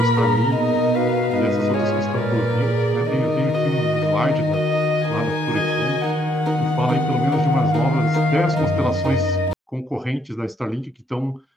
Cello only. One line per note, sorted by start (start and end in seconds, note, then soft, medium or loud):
0.00 0.52 A#2 soft
0.57 1.33 B2 soft
1.35 2.16 G#2 soft
2.18 3.06 A#2 soft
3.09 5.78 D#3 soft
6.03 6.79 D#3 soft
6.89 7.65 D#3 soft
7.75 8.48 D#3 soft
8.58 9.41 F#2 soft